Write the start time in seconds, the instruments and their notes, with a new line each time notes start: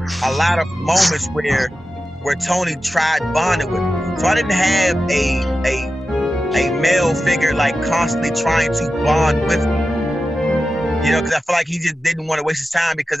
Already playing: double bass section F1, cello section F2
0.23 double bass section F#1, cello section F#2, viola section A#3 F4, violin section D#6
0.47 viola section A#3 F4, violin section C#6
0.71 double bass section F#1, cello section F#2, viola section A#3 F4, violin section C6
0.95 viola section A#3 F4, violin section A#5
1.20 cello section D#2, double bass section D#2, viola section C4 F#4, violin section G#5
1.45 viola section C4 F#4, violin section F#5
1.70 double bass section F1, cello section F2, viola section C#4 A#4, violin section F5
1.96 viola section C#4 A#4
2.21 double bass section F1, cello section F2, viola section C#4 A#4
2.45 viola section C#4 A#4
2.70 double bass section F1, cello section F2, viola section C4 A4
2.95 viola section C4 A4
3.20 double bass section A#1, cello section A#2, bassoon A#3, french horn section A#4, oboe A#4, viola section A#4, clarinet A#4, violin section C#5 A#5, flute section A#5
3.43 double bass section G#1, cello section G#2, bassoon G#3, french horn section G#4, viola section G#4, oboe G#4, clarinet G#4, violin section G#5, flute section G#5
3.68 double bass section F#1, cello section F#2, bassoon F#3, french horn section F#4, clarinet F#4, viola section F#4, oboe F#4, violin section D#5 F#5, flute section F#5
3.92 double bass section F1, cello section F2, bassoon F3, oboe F4, viola section F4, clarinet F4, french horn section F4, violin section F5, flute section F5
4.16 cello section D#2, double bass section D#2, bassoon D#3, oboe D#4, clarinet D#4, viola section D#4, french horn section D#4, violin section C#5 D#5, flute section D#5
4.40 cello section C#2, double bass section C#2, bassoon C#3, oboe C#4, french horn section C#4, clarinet C#4, viola section C#4, flute section C#5, violin section C#5
4.64 cello section D#2, double bass section D#2, bassoon D#3, oboe D#4, viola section D#4, clarinet D#4, french horn section D#4, violin section D#5, flute section D#5
4.88 double bass section F1, cello section F2, bassoon F3, oboe F4, french horn section F4, clarinet F4, viola section F4, violin section F5, flute section F5
5.12 cello section C2, double bass section C2, bassoon C3, viola section C4, oboe C4, french horn section C4, clarinet C4, flute section C5, violin section C5 F5
5.61 violin section D#5
6.08 double bass section C#2, viola section C#3 A#3, cello section C#3, bassoon A#3, french horn section G#4, clarinet C#5, violin section C#5 G#5, oboe F5, flute section G#5
6.20 cello section C#3, viola section F3 C#4
6.31 double bass section C#2, cello section C#3, viola section A#3 F4, french horn section F#4, violin section F#5, flute section F#5
6.43 cello section C#3, viola section F3 C#4
6.54 double bass section C#2, viola section C#3 A#3, cello section C#3, bassoon A#3, french horn section F4, clarinet C#5, violin section F5, flute section F5, oboe F5
6.67 cello section C#3, viola section F3 C#4
6.78 double bass section C#2, cello section C#3, viola section A#3 F4, french horn section D#4, violin section D#5, flute section D#5
6.90 cello section C#3, viola section F3 C#4
7.02 double bass section C#2, viola section C#3 A#3, cello section C#3, bassoon A#3, french horn section C#4, violin section C#5 F5, clarinet C#5, flute section C#5, oboe F5
7.14 cello section C#3, viola section F3 C#4
7.26 double bass section C#2, cello section C#3, viola section A#3 F4, french horn section C4, violin section C5, flute section C5
7.38 cello section C#3, viola section F3 C#4
7.50 double bass section A#1, cello section A#2, viola section F3 A#3, bassoon A#3, french horn section C#4, clarinet C#5, violin section C#5, flute section C#5, oboe F5
7.63 cello section A#2, viola section A#3 C#4
7.74 double bass section A#1, cello section A#2, viola section C#4 F4, french horn section D#4, violin section D#5, flute section D#5
7.85 cello section A#2, viola section A#3 C#4
7.97 double bass section A#1, cello section A#2, viola section F3 A#3, bassoon A#3, french horn section A#3, violin section A#4 D#5, flute section A#4, clarinet C#5, oboe F5
8.09 cello section A#2, viola section A#3 C#4
8.21 double bass section A#1, cello section A#2, viola section C#4 F4
8.32 cello section A#2, viola section A#3 C#4
8.44 double bass section A#1, cello section A#2, viola section F3 A#3, violin section C#5
8.56 cello section A#2, viola section A#3 C#4
8.68 double bass section A#1, cello section A#2, viola section C#4 F4
8.80 cello section A#2, viola section A#3 C#4
8.92 cello section D2, double bass section D2, bassoon A#3, viola section D4 F4, french horn section A#4, violin section D5 A#5, clarinet D5, oboe F5, flute section A#5
9.04 viola section A#3 D4
9.17 viola section D4 F4, french horn section A4, flute section A5, violin section A5
9.29 viola section A#3 D4
9.41 cello section D2, double bass section D2, viola section D4 F4, french horn section G4, violin section C5 G5, flute section G5
9.52 viola section A#3 D4
9.64 viola section D4 F4, french horn section F4, flute section F5, violin section F5
9.76 viola section A#3 D4
9.87 cello section D2, double bass section D2, bassoon A#3, viola section A#3 F4, french horn section D4, violin section A#4 D5, clarinet D5, flute section D5, oboe G#5
10.00 viola section G#3 D4
10.12 viola section A#3 F4, french horn section C4, flute section C5, violin section C5
10.23 viola section G#3 D4
10.35 double bass section D#2, cello section D#2, bassoon A#3, viola section A#3 D4, french horn section C5, clarinet D5, oboe G5, flute section C6, violin section C6
10.48 viola section G3 D#4
10.59 viola section A#3 D4, french horn section A#4, flute section A#5, violin section A#5
10.71 viola section G3 D#4
10.82 double bass section D#2, cello section D#2, viola section A#3 D4, french horn section A4, violin section F5 A5, flute section A5
10.94 viola section G3 D#4
11.06 viola section A#3 D4, french horn section G4, flute section G5, violin section G5
11.18 viola section G3 D#4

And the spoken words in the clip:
a lot of moments where where tony tried bonding with me so i didn't have a a a male figure like constantly trying to bond with me you know because i feel like he just didn't want to waste his time because